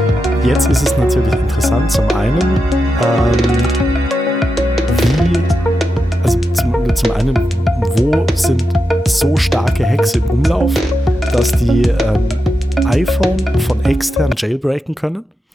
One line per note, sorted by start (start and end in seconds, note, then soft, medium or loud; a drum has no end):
0.00 0.18 G#2 loud
0.00 0.24 D3 medium
0.00 0.24 G3 medium
0.00 0.24 C4 medium
0.00 0.24 F4 medium
0.00 0.24 A#4 medium
0.09 kick medium
0.09 cross-stick soft
0.17 cross-stick soft
0.24 1.80 C#2 loud
0.24 5.19 D#3 medium
0.24 0.37 F#4 medium
0.24 cross-stick soft
0.24 closed hi-hat medium
0.32 cross-stick soft
0.55 0.70 C#4 loud
0.55 cross-stick soft
0.55 closed hi-hat medium
0.61 5.19 G#3 medium
0.66 cross-stick soft
0.71 kick loud
0.76 cross-stick medium
0.86 0.99 C#5 medium
0.86 cross-stick medium
0.86 snare loud
0.86 closed hi-hat medium
1.02 1.15 F#4 loud
1.33 1.46 F#4 medium
1.33 kick loud
1.33 cross-stick medium
1.50 5.19 C#4 medium
1.64 1.78 C#4 loud
1.64 cross-stick medium
1.64 closed hi-hat soft
1.79 2.36 G#1 loud
1.94 5.19 F#4 medium
1.94 2.07 C#5 medium
1.94 kick loud
1.94 closed hi-hat medium
2.10 2.23 F#4 loud
2.10 cross-stick medium
2.10 snare loud
2.41 2.98 C#2 medium
2.41 2.54 F#4 medium
2.41 cross-stick medium
2.41 closed hi-hat medium
2.47 5.19 B4 medium
2.56 kick loud
2.72 2.86 C#4 loud
2.72 closed hi-hat medium
3.03 3.16 C#5 medium
3.03 closed hi-hat medium
3.18 4.06 C#2 medium
3.18 3.31 F#4 loud
3.18 kick loud
3.34 snare soft
3.39 snare medium
3.44 snare medium
3.49 3.62 F#4 medium
3.49 closed hi-hat soft
3.54 closed hi-hat medium
3.59 closed hi-hat medium
3.65 cross-stick medium
3.65 closed hi-hat medium
3.70 closed hi-hat medium
3.75 closed hi-hat medium
3.80 3.95 C#4 loud
3.80 kick medium
3.95 cross-stick medium
4.11 4.24 C#5 medium
4.11 closed hi-hat medium
4.26 4.41 C#4 medium
4.42 kick loud
4.42 cross-stick medium
4.57 4.90 B1 medium
4.57 4.65 C#5 medium
4.57 snare medium
4.57 closed hi-hat medium
4.78 snare medium
4.88 5.13 C#2 medium
4.88 5.03 B3 medium
4.88 closed hi-hat medium
4.99 snare loud
5.02 kick loud
5.02 snare medium
5.06 snare medium
5.10 snare soft
5.14 snare soft
5.18 6.75 F2 loud
5.18 5.34 F4 loud
5.18 kick loud
5.18 snare soft
5.22 snare soft
5.26 snare soft
5.35 cross-stick medium
5.35 closed hi-hat medium
5.50 5.63 F5 medium
5.50 kick loud
5.50 shaker medium
5.66 5.79 A#4 loud
5.81 cross-stick medium
5.81 snare loud
5.81 closed hi-hat medium
5.96 6.09 A#4 medium
5.96 kick loud
6.12 cross-stick medium
6.12 closed hi-hat medium
6.27 6.42 F4 loud
6.27 kick loud
6.43 closed hi-hat medium
6.58 6.71 F5 medium
6.58 kick loud
6.58 cross-stick medium
6.74 7.31 F1 loud
6.74 6.87 A#4 loud
6.89 kick loud
6.89 cross-stick medium
7.05 7.18 A#4 medium
7.05 snare loud
7.20 closed hi-hat medium
7.36 7.93 F2 medium
7.36 7.50 F4 loud
7.36 kick loud
7.36 cross-stick medium
7.51 closed hi-hat medium
7.67 7.80 F5 medium
7.67 kick loud
7.67 cross-stick medium
7.82 7.95 A#4 loud
7.98 kick loud
7.98 closed hi-hat loud
7.98 shaker medium
8.13 9.01 F2 medium
8.13 8.26 A#4 medium
8.13 cross-stick medium
8.28 kick loud
8.28 snare loud
8.28 closed hi-hat medium
8.44 8.59 F4 loud
8.44 cross-stick medium
8.59 closed hi-hat medium
8.75 8.88 F5 medium
8.75 kick loud
8.90 9.03 A#4 loud
8.90 cross-stick medium
9.06 kick loud
9.06 closed hi-hat medium
9.21 9.85 F2 medium
9.21 9.34 A#4 medium
9.21 cross-stick medium
9.37 kick loud
9.37 closed hi-hat medium
9.52 9.67 F4 loud
9.52 snare loud
9.68 kick loud
9.68 cross-stick medium
9.68 closed hi-hat medium
9.83 10.08 G#2 medium
9.83 9.96 F5 medium
9.99 10.12 A#4 loud
9.99 cross-stick medium
10.14 11.70 C#2 loud
10.14 kick loud
10.14 closed hi-hat loud
10.29 10.42 F#4 medium
10.45 kick loud
10.45 cross-stick medium
10.45 closed hi-hat medium
10.45 shaker medium
10.60 10.75 C#4 loud
10.76 kick loud
10.76 cross-stick medium
10.76 snare loud
10.76 closed hi-hat medium
10.78 snare medium
10.80 snare medium
10.82 snare medium
10.85 snare medium
10.87 snare soft
10.89 11.04 C#5 medium
10.89 snare soft
11.07 11.20 F#4 loud
11.07 kick loud
11.22 cross-stick medium
11.22 closed hi-hat soft
11.26 cross-stick medium
11.26 closed hi-hat medium
11.30 cross-stick medium
11.30 closed hi-hat medium
11.34 11.51 F#4 medium
11.34 cross-stick soft
11.34 closed hi-hat medium
11.38 closed hi-hat medium
11.42 cross-stick soft
11.42 closed hi-hat medium
11.45 cross-stick soft
11.45 closed hi-hat medium
11.49 cross-stick soft
11.49 closed hi-hat medium
11.53 kick loud
11.53 closed hi-hat medium
11.69 12.26 G#1 loud
11.69 11.83 C#4 loud
11.84 kick loud
11.84 closed hi-hat medium
12.00 12.13 C#5 medium
12.00 cross-stick medium
12.00 snare loud
12.15 12.28 F#4 loud
12.15 kick loud
12.31 12.87 C#2 medium
12.31 cross-stick medium
12.31 closed hi-hat medium
12.46 12.59 F#4 medium
12.46 kick loud
12.62 closed hi-hat medium
12.72 closed hi-hat soft
12.77 12.92 C#4 loud
12.77 cross-stick medium
12.82 closed hi-hat soft
12.92 kick loud
12.92 closed hi-hat medium
12.92 shaker medium
13.08 13.96 C#2 medium
13.08 13.21 C#5 medium
13.08 cross-stick medium
13.23 13.36 F#4 loud
13.23 kick loud
13.23 snare loud
13.39 closed hi-hat medium
13.46 cross-stick medium
13.54 13.67 F#4 medium
13.54 kick loud
13.57 kick medium
13.59 kick medium
13.62 kick medium
13.65 kick soft
13.67 kick soft
13.67 closed hi-hat soft
13.85 14.00 C#4 loud
13.85 kick loud
13.85 cross-stick soft
14.16 14.32 C#2 medium
14.16 14.29 C#5 medium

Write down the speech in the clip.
Jetzt ist es natürlich interessant, zum einen, ähm, wie, also zum, zum einen, wo sind so starke Hacks im Umlauf, dass die ein iPhone von extern jailbreaken können?